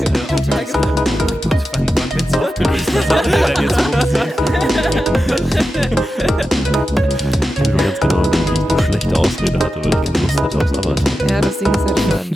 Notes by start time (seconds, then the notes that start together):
Already playing: C#2
0.06 kick, closed hi-hat
0.15 snare
0.29 C#2 E5, closed hi-hat
0.38 closed hi-hat
0.52 D#4 E4 G#4 B4 D#5, cross-stick, snare, closed hi-hat
0.74 C#2 D#4 E4 G#4 B4, cross-stick, closed hi-hat
0.83 kick, cross-stick, closed hi-hat
0.97 D#4 E4 G#4 B4, closed hi-hat
1.06 G#1, snare
1.20 D#4 E4 G#4 A#4 B4, kick, closed hi-hat
1.28 closed hi-hat
1.42 G#1, closed hi-hat
1.51 D#5, kick
1.65 closed hi-hat
1.74 F1, closed hi-hat
1.88 kick, closed hi-hat
1.97 snare
2.11 F1 D#5, closed hi-hat
2.19 closed hi-hat
2.33 D#4 G4 G#4 C5 D#5, cross-stick, closed hi-hat
2.56 F1, closed hi-hat
2.65 D#4 G4 G#4 A#4, kick, closed hi-hat
2.79 closed hi-hat
2.88 C#2, snare
3.02 D#5, closed hi-hat
3.10 D#4 E4 G#4 B4, cross-stick, closed hi-hat
3.24 C#2, closed hi-hat
3.33 B4, kick
3.47 closed hi-hat
3.56 C#2, closed hi-hat
3.70 kick, closed hi-hat
3.78 snare
3.92 C#2 B4, closed hi-hat
4.01 closed hi-hat
4.15 D#4 E4 G#4 B4, cross-stick, snare, closed hi-hat
4.38 C#2 D#4 E4 G#4 B4, cross-stick, closed hi-hat
4.47 kick, cross-stick, closed hi-hat
4.61 closed hi-hat
4.69 G#1, snare
4.83 B4, closed hi-hat
4.92 closed hi-hat
5.06 F1 D#4 E4 G#4 B4, closed hi-hat
5.15 C5, kick
5.29 closed hi-hat
5.38 F1, closed hi-hat
5.52 kick, closed hi-hat
5.60 snare
5.74 F1 C5, closed hi-hat
5.83 closed hi-hat
5.97 D#4 G4 G#4 C5, cross-stick, closed hi-hat
6.20 F1, closed hi-hat
6.28 D#4 G4 G#4 A#4, kick, closed hi-hat
6.42 closed hi-hat
6.51 C#2, snare
6.65 B4, closed hi-hat
6.74 D#4 E4 G#4 B4, cross-stick, closed hi-hat
6.88 C#2, closed hi-hat
6.97 C#5, kick
7.11 closed hi-hat
7.19 C#2, closed hi-hat
7.33 kick, closed hi-hat
7.42 snare
7.56 C#2 C#5, closed hi-hat
7.65 closed hi-hat
7.79 D#4 E4 G#4 B4 C#5, cross-stick, snare, closed hi-hat
8.02 C#2 D#4 E4 G#4 B4, cross-stick, closed hi-hat
8.10 kick, cross-stick, closed hi-hat
8.24 closed hi-hat
8.33 G#1, snare
8.47 G#4, closed hi-hat
8.56 closed hi-hat
8.70 F1 D#4 E4 G#4 B4, closed hi-hat
8.78 D#5, kick
8.93 closed hi-hat
9.01 F1, closed hi-hat
9.15 kick, closed hi-hat
9.24 snare
9.38 F1 D#5, closed hi-hat
9.47 closed hi-hat
9.61 D#4 G4 G#4 C5 D#5, cross-stick, closed hi-hat
9.83 F1, closed hi-hat
9.92 D#4 G4 G#4 A#4, kick, closed hi-hat
10.06 closed hi-hat
10.15 C#2, snare
10.29 D#5, closed hi-hat
10.38 D#4 E4 G#4 B4, cross-stick, closed hi-hat
10.52 C#2, closed hi-hat
10.60 B4, kick
10.74 closed hi-hat
10.83 C#2, closed hi-hat
10.97 kick, closed hi-hat
11.06 snare
11.20 C#2 B4, closed hi-hat
11.29 closed hi-hat
11.43 D#4 E4 G#4 B4, cross-stick, snare, closed hi-hat
11.65 C#2 D#4 E4 G#4 B4, cross-stick, closed hi-hat
11.74 kick, cross-stick, closed hi-hat
11.88 closed hi-hat
11.97 G#1, snare
12.11 B4, closed hi-hat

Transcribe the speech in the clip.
äh, auch wirklich so, oh mein Gott, wann, wann wird's aufgelöst? Was haben Sie denn jetzt wo gesehen? Ich kann mich noch ganz genau erinnern, wie ich eine schlechte Ausrede hatte, weil ich keine Lust hatte aufs Abaton. Ja, das Ding ist halt immer ein